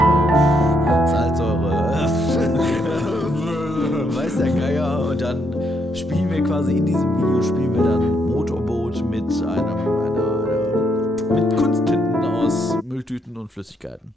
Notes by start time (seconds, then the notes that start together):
Already playing: D2 A2 D3 A4 E5 G5 A5
0.00 F3 B5
0.29 D3 E5 F5 A5
0.60 A2
0.87 E2 B4 E5 G#5
1.16 B2
1.43 E3
1.72 G#3 G#5
2.01 E3 E5
2.29 B2 C4
2.58 A2 C4 E4
3.22 A3 C4 E4
3.77 D4
3.81 A3 C4 E4
4.36 F2 A3 C4
4.97 F3 A3 C4
5.54 F3 A3 C4
6.12 F#2
6.37 D4
6.67 F#3 A3 D4
6.94 E4
7.20 F#3 A3 D4 F#4
7.76 E2 B3 G#4
8.34 G#3 B3 E4
8.95 G#3 B3 E4
9.28 D4
9.56 A2 C4 E4
9.86 G#4
10.16 A3 C4 E4 A4
10.45 C5
10.73 A3 C4 E4 A4
11.29 A2 A3 F4
11.58 D4
11.86 F3 A3 D4 F4
12.14 E4
12.41 F3 A3 D4
12.70 E4